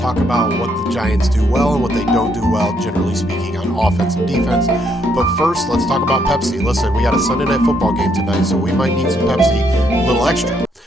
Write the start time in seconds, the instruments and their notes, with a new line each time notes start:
Already playing: upright bass F2
0.00 nylon-string guitar A#3 D4 F4, high conga
0.16 upright bass F2, nylon-string guitar F3 A#3 D4 F4, high bongo, low bongo, high conga
0.33 nylon-string guitar A#3 D4 F4, grand piano D6, high conga
0.51 nylon-string guitar F3 G3 C4 F4, high bongo, claves
0.68 grand piano C6, high bongo, high conga
0.86 high bongo, high conga
1.03 upright bass C2, high bongo, high conga, low conga, claves
1.20 muted nylon-string guitar stroke, high bongo, high conga, low conga
1.38 nylon-string guitar G3 C4 F4, high bongo, high conga
1.55 upright bass A#1, nylon-string guitar F3 G3 C4 F4, high bongo, low bongo, high conga, claves
1.73 nylon-string guitar G3 C4 F4, high conga
1.90 nylon-string guitar F3 A#3 D4 F4, high bongo, high conga, claves
2.08 grand piano F#5, high conga
2.25 grand piano G5, high bongo, low conga
2.42 upright bass F2, grand piano A5, high bongo, high conga
2.60 grand piano A#5, muted nylon-string guitar stroke, high bongo, low conga, claves
2.77 nylon-string guitar A#3 D4 F4, high bongo, low conga
2.95 upright bass F2, nylon-string guitar F3 A#3 D4 F4, high bongo, low bongo, low conga
3.12 nylon-string guitar A#3 D4 F4, low conga
3.30 nylon-string guitar F3 G3 C4 F4, high bongo, high conga, claves
3.47 high bongo, high conga
3.64 high bongo, high conga
3.81 upright bass F2, high bongo, high conga, low conga, claves
3.99 grand piano F5, muted nylon-string guitar stroke, high bongo, high conga, low conga
4.16 nylon-string guitar G3 C4 F4, grand piano A4, high bongo, high conga
4.33 upright bass A#1, nylon-string guitar F3 G3 C4 F4, grand piano C5, high bongo, low bongo, high conga, claves
4.50 nylon-string guitar G3 C4 F4, grand piano F5, high conga
4.68 nylon-string guitar F3 A#3 D4 F4, grand piano E5, high bongo, claves
4.85 grand piano G5, high bongo, high conga
5.03 grand piano A#5, high bongo, high conga
5.20 upright bass F2, grand piano D6, high bongo, high conga
5.38 grand piano C6, muted nylon-string guitar stroke, high bongo, high conga, claves
5.55 nylon-string guitar A#3 D4 F4, grand piano A5, high bongo, high conga
5.73 upright bass F2, nylon-string guitar F3 A#3 D4 F4, grand piano A#5, high bongo, low bongo, high conga
5.90 nylon-string guitar A#3 D4 F4, grand piano C6
6.07 nylon-string guitar F3 G3 C4 F4, grand piano D6, high bongo, high conga, claves
6.25 grand piano A5, high bongo, high conga
6.42 high bongo, high conga
6.60 upright bass C2, high bongo, high conga, low conga, claves
6.77 grand piano A5, muted nylon-string guitar stroke, high bongo, high conga
6.94 nylon-string guitar G3 C4 F4, grand piano A#5, high bongo, high conga
7.11 upright bass A#1, nylon-string guitar F3 G3 C4 F4, grand piano D6, high bongo, low bongo, high conga, claves
7.25 grand piano B5
7.29 nylon-string guitar G3 C4 F4, grand piano C6, high conga
7.46 nylon-string guitar F3 A#3 D4 F4, grand piano D6, high bongo, high conga, claves
7.58 high conga
7.64 grand piano C6, high bongo
7.70 high conga
7.81 grand piano A#5, high bongo, low conga
7.98 upright bass F2, grand piano A5, high bongo
8.04 low conga
8.15 grand piano G5, muted nylon-string guitar stroke, low conga, claves
8.27 low conga
8.32 nylon-string guitar A#3 D4 F4, low bongo
8.39 low conga
8.50 upright bass F2, nylon-string guitar F3 A#3 D4 F4, low bongo, low conga
8.67 nylon-string guitar A#3 D4 F4, low bongo
8.74 low conga
8.85 nylon-string guitar F3 G3 C4 F4 C5, violin section F4, high conga, claves
9.03 grand piano A3 A4 C5, violin section F4, nylon-string guitar D5, high conga
9.20 grand piano A3 A4 C5, high conga
9.38 upright bass C2, grand piano F3 F4 G5, violin section G4, nylon-string guitar E5, high conga, low conga, claves
9.56 muted nylon-string guitar stroke, high conga
9.73 nylon-string guitar G3 C4 F4, grand piano A3 A4 C5, high conga
9.90 upright bass A#1, nylon-string guitar F3 G3 C4 F4 F5, violin section A4, high conga, claves
10.07 grand piano F3 F4 F5, nylon-string guitar G3 C4 F4, high conga
10.24 nylon-string guitar F3 A#3 D4 F4 D5, grand piano F3 F4 F5, violin section F4, high conga, claves
10.42 violin section F4, nylon-string guitar D5, high conga
10.60 grand piano A#3 A#4 D5, high conga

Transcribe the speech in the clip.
talk about what the Giants do well and what they don't do well, generally speaking, on offense and defense. But first, let's talk about Pepsi. Listen, we got a Sunday night football game tonight, so we might need some Pepsi a little extra.